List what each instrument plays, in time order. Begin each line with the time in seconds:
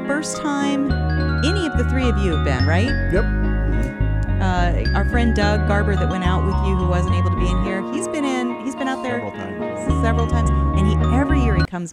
Already playing: clean electric guitar F2 C4, synth keys G#3 D#4 F4 C5
0.05 clean electric guitar G#3
0.33 clean electric guitar D#3, glockenspiel D#6
0.61 synth keys G#3 D#4 F4 C5, clean electric guitar G#3
0.89 fingered electric bass D#2, clean electric guitar D#3 F#4, synth keys A#3 D#4 F#4 C#5, glockenspiel F#6
1.10 glockenspiel G#6
1.17 synth keys A#3 D#4 F#4 C#5, clean electric guitar C#4, glockenspiel F#6
1.29 glockenspiel F6
1.38 glockenspiel F#6
1.46 clean electric guitar F#4, glockenspiel F#6
1.74 fingered electric bass D#2, clean electric guitar C#4
2.01 fingered electric bass C#2, clean electric guitar F#4, glockenspiel D#6
2.31 fingered electric bass D#2, clean electric guitar C#4, glockenspiel D#6
2.58 fingered electric bass F#2, clean electric guitar A#3, glockenspiel A#6
2.85 fingered electric bass F#1, synth keys A#3 D#4 F#4 C#5, clean electric guitar C#4, glockenspiel G#6
3.13 fingered electric bass G#1, clean electric guitar G#2 D#4, synth keys G#3 D#4 F#4 C#5, glockenspiel F#6
3.42 synth keys G#3 D#4 F#4 C#5, clean electric guitar C#4
3.72 clean electric guitar D#4
4.00 fingered electric bass G#1, clean electric guitar C#4
4.27 fingered electric bass F#1, clean electric guitar D#4
4.57 fingered electric bass G#1, clean electric guitar C#4
4.85 fingered electric bass C2, clean electric guitar F#3, glockenspiel G#6
5.11 fingered electric bass C#2, synth keys G#3 D#4 F#4 C#5, clean electric guitar C#4
5.38 fingered electric bass D#2, clean electric guitar D#3 F#4, synth keys A#3 D#4 F#4 C#5, glockenspiel F#6
5.66 synth keys A#3 D#4 F#4 C#5, clean electric guitar C#4
5.97 clean electric guitar F#4, glockenspiel D#6
6.10 glockenspiel C#6
6.24 fingered electric bass D#2, clean electric guitar C#4, glockenspiel C6
6.52 fingered electric bass C#2, clean electric guitar F#4, glockenspiel A#5
6.66 glockenspiel C#6
6.79 fingered electric bass D#2, clean electric guitar C#4, glockenspiel C#6
7.08 fingered electric bass F#2, clean electric guitar A#3, glockenspiel C#6
7.36 fingered electric bass G#1, synth keys A#3 D#4 F#4 C#5, clean electric guitar C#4
7.49 glockenspiel D#6
7.64 clean electric guitar A#2 F4, synth keys A#3 F4 G#4 D#5
7.92 synth keys A#3 F4 G#4 D#5, clean electric guitar D#4
8.21 clean electric guitar F4
8.50 clean electric guitar D#4
8.78 clean electric guitar F4
9.05 clean electric guitar D#4
9.34 clean electric guitar G#3
9.59 synth keys A#3 F4 G#4 D#5, clean electric guitar D#4
9.86 fingered electric bass D#2, analog synth pad D#3 A#3 C#4 F#4, clean electric guitar D#3 F#4, synth keys C#4 F#4 A#4 D#5, glockenspiel C#6
10.17 clean electric guitar C#4, glockenspiel C#6
10.32 fingered electric bass D#2
10.45 fingered electric bass C#2, clean electric guitar A#3
10.73 fingered electric bass D#2, clean electric guitar C#4
10.99 clean electric guitar A#3, synth keys C#4 F#4 A#4 D#5
11.04 glockenspiel D#6
11.29 fingered electric bass C#2, clean electric guitar F#4
11.57 fingered electric bass D#2, clean electric guitar C#4, glockenspiel F#6